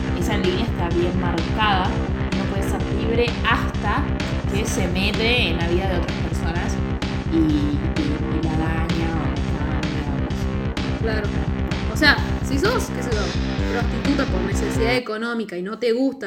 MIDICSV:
0, 0, Header, 1, 3, 480
1, 0, Start_track
1, 0, Tempo, 468750
1, 1904, Time_signature, 4, 2, 24, 8
1, 15344, End_track
2, 0, Start_track
2, 0, Title_t, "Fingered electric bass"
2, 0, Program_c, 0, 33
2, 0, Note_on_c, 0, 36, 82
2, 162, Note_off_c, 0, 36, 0
2, 212, Note_on_c, 0, 36, 87
2, 403, Note_off_c, 0, 36, 0
2, 454, Note_on_c, 0, 36, 88
2, 644, Note_off_c, 0, 36, 0
2, 690, Note_on_c, 0, 36, 73
2, 882, Note_off_c, 0, 36, 0
2, 928, Note_on_c, 0, 36, 87
2, 1121, Note_off_c, 0, 36, 0
2, 1170, Note_on_c, 0, 36, 74
2, 1363, Note_off_c, 0, 36, 0
2, 1421, Note_on_c, 0, 36, 74
2, 1609, Note_off_c, 0, 36, 0
2, 1655, Note_on_c, 0, 36, 82
2, 1846, Note_off_c, 0, 36, 0
2, 1902, Note_on_c, 0, 36, 81
2, 2090, Note_off_c, 0, 36, 0
2, 2138, Note_on_c, 0, 36, 94
2, 2328, Note_off_c, 0, 36, 0
2, 2382, Note_on_c, 0, 36, 90
2, 2570, Note_off_c, 0, 36, 0
2, 2630, Note_on_c, 0, 36, 76
2, 2815, Note_off_c, 0, 36, 0
2, 2866, Note_on_c, 0, 36, 88
2, 3241, Note_off_c, 0, 36, 0
2, 3352, Note_on_c, 0, 36, 84
2, 3538, Note_off_c, 0, 36, 0
2, 3596, Note_on_c, 0, 36, 83
2, 3780, Note_off_c, 0, 36, 0
2, 3832, Note_on_c, 0, 36, 85
2, 4018, Note_off_c, 0, 36, 0
2, 4073, Note_on_c, 0, 36, 86
2, 4259, Note_off_c, 0, 36, 0
2, 4308, Note_on_c, 0, 36, 85
2, 4496, Note_off_c, 0, 36, 0
2, 4553, Note_on_c, 0, 36, 70
2, 4739, Note_off_c, 0, 36, 0
2, 4790, Note_on_c, 0, 36, 86
2, 4977, Note_off_c, 0, 36, 0
2, 5028, Note_on_c, 0, 36, 78
2, 5217, Note_off_c, 0, 36, 0
2, 5267, Note_on_c, 0, 36, 72
2, 5456, Note_off_c, 0, 36, 0
2, 5512, Note_on_c, 0, 36, 84
2, 5699, Note_off_c, 0, 36, 0
2, 5753, Note_on_c, 0, 36, 76
2, 5940, Note_off_c, 0, 36, 0
2, 5988, Note_on_c, 0, 36, 85
2, 6177, Note_off_c, 0, 36, 0
2, 6229, Note_on_c, 0, 36, 85
2, 6418, Note_off_c, 0, 36, 0
2, 6473, Note_on_c, 0, 36, 77
2, 6660, Note_off_c, 0, 36, 0
2, 6712, Note_on_c, 0, 36, 83
2, 7087, Note_off_c, 0, 36, 0
2, 7189, Note_on_c, 0, 36, 79
2, 7378, Note_off_c, 0, 36, 0
2, 7436, Note_on_c, 0, 36, 79
2, 7623, Note_off_c, 0, 36, 0
2, 7683, Note_on_c, 0, 36, 83
2, 7867, Note_off_c, 0, 36, 0
2, 7923, Note_on_c, 0, 36, 86
2, 8107, Note_off_c, 0, 36, 0
2, 8160, Note_on_c, 0, 36, 85
2, 8345, Note_off_c, 0, 36, 0
2, 8395, Note_on_c, 0, 36, 78
2, 8582, Note_off_c, 0, 36, 0
2, 8637, Note_on_c, 0, 36, 82
2, 8824, Note_off_c, 0, 36, 0
2, 8877, Note_on_c, 0, 36, 77
2, 9063, Note_off_c, 0, 36, 0
2, 9118, Note_on_c, 0, 36, 82
2, 9304, Note_off_c, 0, 36, 0
2, 9354, Note_on_c, 0, 36, 86
2, 9541, Note_off_c, 0, 36, 0
2, 9601, Note_on_c, 0, 36, 85
2, 9786, Note_off_c, 0, 36, 0
2, 9831, Note_on_c, 0, 36, 87
2, 10020, Note_off_c, 0, 36, 0
2, 10071, Note_on_c, 0, 36, 95
2, 10260, Note_off_c, 0, 36, 0
2, 10312, Note_on_c, 0, 36, 82
2, 10500, Note_off_c, 0, 36, 0
2, 10552, Note_on_c, 0, 36, 87
2, 10928, Note_off_c, 0, 36, 0
2, 11030, Note_on_c, 0, 36, 84
2, 11219, Note_off_c, 0, 36, 0
2, 11276, Note_on_c, 0, 36, 80
2, 11463, Note_off_c, 0, 36, 0
2, 11515, Note_on_c, 0, 36, 84
2, 11702, Note_off_c, 0, 36, 0
2, 11755, Note_on_c, 0, 36, 83
2, 11942, Note_off_c, 0, 36, 0
2, 11997, Note_on_c, 0, 36, 84
2, 12183, Note_off_c, 0, 36, 0
2, 12235, Note_on_c, 0, 36, 76
2, 12422, Note_off_c, 0, 36, 0
2, 12476, Note_on_c, 0, 36, 82
2, 12663, Note_off_c, 0, 36, 0
2, 12713, Note_on_c, 0, 36, 74
2, 12900, Note_off_c, 0, 36, 0
2, 12955, Note_on_c, 0, 36, 76
2, 13141, Note_off_c, 0, 36, 0
2, 13193, Note_on_c, 0, 36, 78
2, 13380, Note_off_c, 0, 36, 0
2, 13430, Note_on_c, 0, 36, 93
2, 13606, Note_off_c, 0, 36, 0
2, 13671, Note_on_c, 0, 36, 96
2, 13846, Note_off_c, 0, 36, 0
2, 13914, Note_on_c, 0, 43, 98
2, 14088, Note_off_c, 0, 43, 0
2, 14151, Note_on_c, 0, 36, 89
2, 14325, Note_off_c, 0, 36, 0
2, 14385, Note_on_c, 0, 36, 95
2, 14561, Note_off_c, 0, 36, 0
2, 14627, Note_on_c, 0, 34, 86
2, 14802, Note_off_c, 0, 34, 0
2, 14872, Note_on_c, 0, 36, 85
2, 15045, Note_off_c, 0, 36, 0
2, 15111, Note_on_c, 0, 48, 90
2, 15284, Note_off_c, 0, 48, 0
2, 15344, End_track
3, 0, Start_track
3, 0, Title_t, "Drums"
3, 89, Note_on_c, 9, 36, 81
3, 191, Note_off_c, 9, 36, 0
3, 210, Note_on_c, 9, 36, 87
3, 312, Note_off_c, 9, 36, 0
3, 331, Note_on_c, 9, 36, 78
3, 434, Note_off_c, 9, 36, 0
3, 451, Note_on_c, 9, 36, 70
3, 451, Note_on_c, 9, 46, 50
3, 453, Note_on_c, 9, 38, 87
3, 553, Note_off_c, 9, 36, 0
3, 553, Note_off_c, 9, 46, 0
3, 556, Note_off_c, 9, 38, 0
3, 573, Note_on_c, 9, 36, 75
3, 675, Note_off_c, 9, 36, 0
3, 694, Note_on_c, 9, 36, 86
3, 797, Note_off_c, 9, 36, 0
3, 812, Note_on_c, 9, 36, 80
3, 914, Note_off_c, 9, 36, 0
3, 930, Note_on_c, 9, 46, 57
3, 931, Note_on_c, 9, 36, 76
3, 1033, Note_off_c, 9, 36, 0
3, 1033, Note_off_c, 9, 46, 0
3, 1049, Note_on_c, 9, 36, 71
3, 1152, Note_off_c, 9, 36, 0
3, 1171, Note_on_c, 9, 36, 75
3, 1274, Note_off_c, 9, 36, 0
3, 1291, Note_on_c, 9, 36, 81
3, 1393, Note_off_c, 9, 36, 0
3, 1411, Note_on_c, 9, 46, 48
3, 1413, Note_on_c, 9, 36, 80
3, 1413, Note_on_c, 9, 38, 102
3, 1513, Note_off_c, 9, 46, 0
3, 1515, Note_off_c, 9, 38, 0
3, 1516, Note_off_c, 9, 36, 0
3, 1534, Note_on_c, 9, 36, 78
3, 1636, Note_off_c, 9, 36, 0
3, 1654, Note_on_c, 9, 36, 70
3, 1756, Note_off_c, 9, 36, 0
3, 1774, Note_on_c, 9, 36, 76
3, 1877, Note_off_c, 9, 36, 0
3, 1892, Note_on_c, 9, 46, 52
3, 1894, Note_on_c, 9, 36, 74
3, 1994, Note_off_c, 9, 46, 0
3, 1997, Note_off_c, 9, 36, 0
3, 2015, Note_on_c, 9, 36, 80
3, 2118, Note_off_c, 9, 36, 0
3, 2135, Note_on_c, 9, 36, 89
3, 2238, Note_off_c, 9, 36, 0
3, 2258, Note_on_c, 9, 36, 72
3, 2360, Note_off_c, 9, 36, 0
3, 2376, Note_on_c, 9, 46, 49
3, 2378, Note_on_c, 9, 38, 102
3, 2380, Note_on_c, 9, 36, 73
3, 2479, Note_off_c, 9, 46, 0
3, 2481, Note_off_c, 9, 38, 0
3, 2482, Note_off_c, 9, 36, 0
3, 2503, Note_on_c, 9, 36, 74
3, 2606, Note_off_c, 9, 36, 0
3, 2623, Note_on_c, 9, 36, 85
3, 2725, Note_off_c, 9, 36, 0
3, 2745, Note_on_c, 9, 36, 82
3, 2847, Note_off_c, 9, 36, 0
3, 2866, Note_on_c, 9, 36, 83
3, 2867, Note_on_c, 9, 46, 46
3, 2969, Note_off_c, 9, 36, 0
3, 2969, Note_off_c, 9, 46, 0
3, 2986, Note_on_c, 9, 36, 80
3, 3089, Note_off_c, 9, 36, 0
3, 3106, Note_on_c, 9, 36, 72
3, 3208, Note_off_c, 9, 36, 0
3, 3228, Note_on_c, 9, 36, 83
3, 3331, Note_off_c, 9, 36, 0
3, 3348, Note_on_c, 9, 36, 78
3, 3356, Note_on_c, 9, 46, 47
3, 3358, Note_on_c, 9, 38, 99
3, 3450, Note_off_c, 9, 36, 0
3, 3458, Note_off_c, 9, 46, 0
3, 3460, Note_off_c, 9, 38, 0
3, 3468, Note_on_c, 9, 36, 80
3, 3571, Note_off_c, 9, 36, 0
3, 3591, Note_on_c, 9, 36, 74
3, 3694, Note_off_c, 9, 36, 0
3, 3710, Note_on_c, 9, 36, 70
3, 3813, Note_off_c, 9, 36, 0
3, 3831, Note_on_c, 9, 36, 79
3, 3834, Note_on_c, 9, 46, 49
3, 3933, Note_off_c, 9, 36, 0
3, 3936, Note_off_c, 9, 46, 0
3, 3950, Note_on_c, 9, 36, 76
3, 4052, Note_off_c, 9, 36, 0
3, 4070, Note_on_c, 9, 36, 92
3, 4172, Note_off_c, 9, 36, 0
3, 4187, Note_on_c, 9, 36, 72
3, 4290, Note_off_c, 9, 36, 0
3, 4299, Note_on_c, 9, 46, 53
3, 4301, Note_on_c, 9, 38, 97
3, 4306, Note_on_c, 9, 36, 72
3, 4401, Note_off_c, 9, 46, 0
3, 4403, Note_off_c, 9, 38, 0
3, 4409, Note_off_c, 9, 36, 0
3, 4427, Note_on_c, 9, 36, 80
3, 4530, Note_off_c, 9, 36, 0
3, 4548, Note_on_c, 9, 36, 80
3, 4650, Note_off_c, 9, 36, 0
3, 4665, Note_on_c, 9, 36, 81
3, 4768, Note_off_c, 9, 36, 0
3, 4787, Note_on_c, 9, 36, 79
3, 4787, Note_on_c, 9, 46, 54
3, 4889, Note_off_c, 9, 46, 0
3, 4890, Note_off_c, 9, 36, 0
3, 4909, Note_on_c, 9, 36, 78
3, 5011, Note_off_c, 9, 36, 0
3, 5026, Note_on_c, 9, 36, 73
3, 5129, Note_off_c, 9, 36, 0
3, 5145, Note_on_c, 9, 36, 68
3, 5247, Note_off_c, 9, 36, 0
3, 5262, Note_on_c, 9, 46, 50
3, 5264, Note_on_c, 9, 38, 105
3, 5265, Note_on_c, 9, 36, 78
3, 5364, Note_off_c, 9, 46, 0
3, 5366, Note_off_c, 9, 38, 0
3, 5368, Note_off_c, 9, 36, 0
3, 5385, Note_on_c, 9, 36, 73
3, 5487, Note_off_c, 9, 36, 0
3, 5506, Note_on_c, 9, 36, 79
3, 5608, Note_off_c, 9, 36, 0
3, 5628, Note_on_c, 9, 36, 72
3, 5731, Note_off_c, 9, 36, 0
3, 5740, Note_on_c, 9, 46, 52
3, 5747, Note_on_c, 9, 36, 72
3, 5843, Note_off_c, 9, 46, 0
3, 5849, Note_off_c, 9, 36, 0
3, 5868, Note_on_c, 9, 36, 77
3, 5970, Note_off_c, 9, 36, 0
3, 5986, Note_on_c, 9, 36, 85
3, 6088, Note_off_c, 9, 36, 0
3, 6105, Note_on_c, 9, 36, 84
3, 6207, Note_off_c, 9, 36, 0
3, 6228, Note_on_c, 9, 36, 73
3, 6229, Note_on_c, 9, 46, 46
3, 6231, Note_on_c, 9, 38, 90
3, 6330, Note_off_c, 9, 36, 0
3, 6332, Note_off_c, 9, 46, 0
3, 6334, Note_off_c, 9, 38, 0
3, 6350, Note_on_c, 9, 36, 82
3, 6452, Note_off_c, 9, 36, 0
3, 6469, Note_on_c, 9, 36, 85
3, 6571, Note_off_c, 9, 36, 0
3, 6589, Note_on_c, 9, 36, 84
3, 6691, Note_off_c, 9, 36, 0
3, 6709, Note_on_c, 9, 36, 82
3, 6712, Note_on_c, 9, 46, 49
3, 6812, Note_off_c, 9, 36, 0
3, 6815, Note_off_c, 9, 46, 0
3, 6829, Note_on_c, 9, 36, 77
3, 6931, Note_off_c, 9, 36, 0
3, 6949, Note_on_c, 9, 36, 79
3, 7051, Note_off_c, 9, 36, 0
3, 7071, Note_on_c, 9, 36, 77
3, 7173, Note_off_c, 9, 36, 0
3, 7188, Note_on_c, 9, 46, 47
3, 7189, Note_on_c, 9, 36, 82
3, 7190, Note_on_c, 9, 38, 98
3, 7291, Note_off_c, 9, 36, 0
3, 7291, Note_off_c, 9, 46, 0
3, 7293, Note_off_c, 9, 38, 0
3, 7311, Note_on_c, 9, 36, 74
3, 7413, Note_off_c, 9, 36, 0
3, 7433, Note_on_c, 9, 36, 71
3, 7535, Note_off_c, 9, 36, 0
3, 7553, Note_on_c, 9, 36, 76
3, 7655, Note_off_c, 9, 36, 0
3, 7673, Note_on_c, 9, 46, 47
3, 7675, Note_on_c, 9, 36, 82
3, 7776, Note_off_c, 9, 46, 0
3, 7777, Note_off_c, 9, 36, 0
3, 7797, Note_on_c, 9, 36, 74
3, 7899, Note_off_c, 9, 36, 0
3, 7917, Note_on_c, 9, 36, 84
3, 8020, Note_off_c, 9, 36, 0
3, 8037, Note_on_c, 9, 36, 80
3, 8139, Note_off_c, 9, 36, 0
3, 8154, Note_on_c, 9, 46, 47
3, 8155, Note_on_c, 9, 36, 80
3, 8156, Note_on_c, 9, 38, 99
3, 8257, Note_off_c, 9, 36, 0
3, 8257, Note_off_c, 9, 46, 0
3, 8259, Note_off_c, 9, 38, 0
3, 8273, Note_on_c, 9, 36, 79
3, 8376, Note_off_c, 9, 36, 0
3, 8393, Note_on_c, 9, 36, 83
3, 8496, Note_off_c, 9, 36, 0
3, 8516, Note_on_c, 9, 36, 88
3, 8619, Note_off_c, 9, 36, 0
3, 8632, Note_on_c, 9, 46, 54
3, 8634, Note_on_c, 9, 36, 84
3, 8735, Note_off_c, 9, 46, 0
3, 8737, Note_off_c, 9, 36, 0
3, 8752, Note_on_c, 9, 36, 83
3, 8854, Note_off_c, 9, 36, 0
3, 8871, Note_on_c, 9, 36, 77
3, 8974, Note_off_c, 9, 36, 0
3, 8992, Note_on_c, 9, 36, 80
3, 9094, Note_off_c, 9, 36, 0
3, 9107, Note_on_c, 9, 46, 55
3, 9109, Note_on_c, 9, 38, 99
3, 9112, Note_on_c, 9, 36, 72
3, 9210, Note_off_c, 9, 46, 0
3, 9212, Note_off_c, 9, 38, 0
3, 9214, Note_off_c, 9, 36, 0
3, 9232, Note_on_c, 9, 36, 73
3, 9334, Note_off_c, 9, 36, 0
3, 9352, Note_on_c, 9, 36, 78
3, 9455, Note_off_c, 9, 36, 0
3, 9473, Note_on_c, 9, 36, 77
3, 9575, Note_off_c, 9, 36, 0
3, 9589, Note_on_c, 9, 46, 56
3, 9592, Note_on_c, 9, 36, 79
3, 9692, Note_off_c, 9, 46, 0
3, 9695, Note_off_c, 9, 36, 0
3, 9712, Note_on_c, 9, 36, 81
3, 9814, Note_off_c, 9, 36, 0
3, 9830, Note_on_c, 9, 36, 87
3, 9932, Note_off_c, 9, 36, 0
3, 9949, Note_on_c, 9, 36, 75
3, 10051, Note_off_c, 9, 36, 0
3, 10065, Note_on_c, 9, 46, 51
3, 10067, Note_on_c, 9, 38, 98
3, 10070, Note_on_c, 9, 36, 77
3, 10168, Note_off_c, 9, 46, 0
3, 10170, Note_off_c, 9, 38, 0
3, 10172, Note_off_c, 9, 36, 0
3, 10191, Note_on_c, 9, 36, 77
3, 10293, Note_off_c, 9, 36, 0
3, 10310, Note_on_c, 9, 36, 82
3, 10412, Note_off_c, 9, 36, 0
3, 10430, Note_on_c, 9, 36, 80
3, 10533, Note_off_c, 9, 36, 0
3, 10550, Note_on_c, 9, 36, 74
3, 10551, Note_on_c, 9, 46, 48
3, 10652, Note_off_c, 9, 36, 0
3, 10653, Note_off_c, 9, 46, 0
3, 10667, Note_on_c, 9, 36, 71
3, 10770, Note_off_c, 9, 36, 0
3, 10786, Note_on_c, 9, 36, 75
3, 10889, Note_off_c, 9, 36, 0
3, 10909, Note_on_c, 9, 36, 75
3, 11012, Note_off_c, 9, 36, 0
3, 11027, Note_on_c, 9, 46, 49
3, 11028, Note_on_c, 9, 36, 84
3, 11029, Note_on_c, 9, 38, 104
3, 11130, Note_off_c, 9, 46, 0
3, 11131, Note_off_c, 9, 36, 0
3, 11132, Note_off_c, 9, 38, 0
3, 11150, Note_on_c, 9, 36, 79
3, 11252, Note_off_c, 9, 36, 0
3, 11270, Note_on_c, 9, 36, 81
3, 11372, Note_off_c, 9, 36, 0
3, 11391, Note_on_c, 9, 36, 73
3, 11494, Note_off_c, 9, 36, 0
3, 11511, Note_on_c, 9, 36, 77
3, 11514, Note_on_c, 9, 46, 49
3, 11614, Note_off_c, 9, 36, 0
3, 11616, Note_off_c, 9, 46, 0
3, 11631, Note_on_c, 9, 36, 81
3, 11733, Note_off_c, 9, 36, 0
3, 11750, Note_on_c, 9, 36, 81
3, 11853, Note_off_c, 9, 36, 0
3, 11871, Note_on_c, 9, 36, 75
3, 11973, Note_off_c, 9, 36, 0
3, 11992, Note_on_c, 9, 36, 77
3, 11993, Note_on_c, 9, 46, 46
3, 11996, Note_on_c, 9, 38, 91
3, 12095, Note_off_c, 9, 36, 0
3, 12096, Note_off_c, 9, 46, 0
3, 12098, Note_off_c, 9, 38, 0
3, 12113, Note_on_c, 9, 36, 82
3, 12216, Note_off_c, 9, 36, 0
3, 12231, Note_on_c, 9, 36, 78
3, 12334, Note_off_c, 9, 36, 0
3, 12351, Note_on_c, 9, 36, 85
3, 12453, Note_off_c, 9, 36, 0
3, 12470, Note_on_c, 9, 36, 89
3, 12472, Note_on_c, 9, 46, 52
3, 12573, Note_off_c, 9, 36, 0
3, 12575, Note_off_c, 9, 46, 0
3, 12591, Note_on_c, 9, 36, 75
3, 12694, Note_off_c, 9, 36, 0
3, 12712, Note_on_c, 9, 36, 71
3, 12815, Note_off_c, 9, 36, 0
3, 12831, Note_on_c, 9, 36, 78
3, 12934, Note_off_c, 9, 36, 0
3, 12951, Note_on_c, 9, 36, 77
3, 12953, Note_on_c, 9, 46, 53
3, 12955, Note_on_c, 9, 38, 104
3, 13053, Note_off_c, 9, 36, 0
3, 13055, Note_off_c, 9, 46, 0
3, 13057, Note_off_c, 9, 38, 0
3, 13071, Note_on_c, 9, 36, 75
3, 13173, Note_off_c, 9, 36, 0
3, 13431, Note_on_c, 9, 36, 81
3, 13433, Note_on_c, 9, 49, 119
3, 13433, Note_on_c, 9, 57, 64
3, 13533, Note_off_c, 9, 36, 0
3, 13536, Note_off_c, 9, 49, 0
3, 13536, Note_off_c, 9, 57, 0
3, 13668, Note_on_c, 9, 36, 90
3, 13771, Note_off_c, 9, 36, 0
3, 13909, Note_on_c, 9, 36, 83
3, 13917, Note_on_c, 9, 57, 64
3, 14012, Note_off_c, 9, 36, 0
3, 14019, Note_off_c, 9, 57, 0
3, 14147, Note_on_c, 9, 36, 95
3, 14249, Note_off_c, 9, 36, 0
3, 14385, Note_on_c, 9, 36, 91
3, 14385, Note_on_c, 9, 57, 67
3, 14387, Note_on_c, 9, 38, 113
3, 14487, Note_off_c, 9, 57, 0
3, 14488, Note_off_c, 9, 36, 0
3, 14489, Note_off_c, 9, 38, 0
3, 14625, Note_on_c, 9, 36, 84
3, 14728, Note_off_c, 9, 36, 0
3, 14865, Note_on_c, 9, 36, 90
3, 14869, Note_on_c, 9, 57, 59
3, 14968, Note_off_c, 9, 36, 0
3, 14971, Note_off_c, 9, 57, 0
3, 15105, Note_on_c, 9, 36, 88
3, 15207, Note_off_c, 9, 36, 0
3, 15344, End_track
0, 0, End_of_file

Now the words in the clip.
esa línea está bien marcada y uno puede ser libre hasta que se mete en la vida de otras personas y, y- y la daña o la cambia o qué sé yo, Claro. ¿no? O sea, si sos, qué sé yo, prostituta por necesidad económica y no te gusta